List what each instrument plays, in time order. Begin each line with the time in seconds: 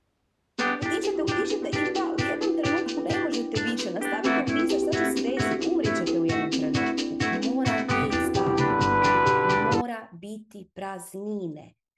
0.58 kalimba B3, clean electric guitar B3 D4 G4, shekere
0.70 kalimba D4
0.82 kalimba E4, clean electric guitar G4, shekere
0.86 clean electric guitar D4
0.93 kalimba F#4, shekere
1.03 kalimba G4, shekere
1.16 kalimba E4
1.28 kalimba D4, clean electric guitar D4 G4, shekere
1.39 kalimba B3
1.49 kalimba D4, shekere
1.62 kalimba B3
1.73 kalimba D4, clean electric guitar D4 G4, shekere
1.85 kalimba F#4, shekere
1.95 kalimba E4, shekere
2.18 kalimba D4, clean electric guitar D4 G4, shekere
2.30 kalimba D4
2.41 kalimba E4, shekere
2.63 kalimba D4, clean electric guitar D4 G4, shekere
2.77 shekere
2.86 kalimba B3, shekere
2.97 kalimba D4
3.08 kalimba E4, clean electric guitar G4, shekere
3.13 clean electric guitar D4
3.32 kalimba D4, shekere
3.54 kalimba D4, clean electric guitar D4, muted clean electric guitar stroke, shekere
3.67 kalimba B3, shekere
3.79 kalimba B3, shekere
4.00 kalimba D4, clean electric guitar G4
4.05 clean electric guitar D4
4.12 kalimba B3
4.24 clean electric guitar E3 A3 E4 F#4, kalimba C4, shekere
4.36 kalimba D4
4.47 clean electric guitar A3 E4, kalimba E4, muted clean electric guitar stroke, shekere
4.59 kalimba E4, shekere
4.70 kalimba G4, shekere
4.82 kalimba F#4
4.92 clean electric guitar A3 E4 F#4, shekere
5.05 kalimba C4
5.16 kalimba D4, shekere
5.27 kalimba B3
5.37 clean electric guitar A3 E4 F#4, kalimba D4, shekere
5.50 kalimba F#4, shekere
5.61 kalimba E4, shekere
5.84 clean electric guitar A3 E4, kalimba D4, shekere
5.95 kalimba D4
6.07 kalimba E4, shekere
6.29 clean electric guitar A3 F#4, shekere
6.52 kalimba C4, shekere
6.63 kalimba D4
6.74 clean electric guitar A3 E4 F#4, kalimba E4, shekere
6.86 shekere
6.98 kalimba D4, shekere
7.20 clean electric guitar A3 E4 F#4, kalimba D4, shekere
7.33 kalimba B3, shekere
7.42 kalimba C4, shekere
7.65 clean electric guitar A3 E4 F#4, kalimba D4, shekere
7.78 kalimba B3, shekere
7.88 upright bass G1, clean electric guitar B3 G4, kalimba B3, muted clean electric guitar stroke, shekere
8.01 kalimba D4, low conga
8.10 upright bass E2, clean electric guitar D4 G4, kalimba E4, shekere
8.24 kalimba F#4
8.34 trombone B2, kalimba G4, trumpet G4, high conga, shekere
8.46 upright bass E1, kalimba E4, high conga
8.58 trombone D3, kalimba D4, clean electric guitar D4 G4, trumpet B4, low conga, shekere
8.69 upright bass G1, kalimba B3
8.79 upright bass G1, kalimba D4, shekere
8.92 kalimba B3
9.02 kalimba D4, clean electric guitar D4 G4, high conga, shekere
9.14 kalimba F#4
9.25 upright bass B1, kalimba G4, shekere
9.48 kalimba D4, clean electric guitar G4, low conga, shekere
9.52 clean electric guitar D4
9.60 kalimba D4
9.72 upright bass G1, trombone D3, kalimba E4, trumpet A4, shekere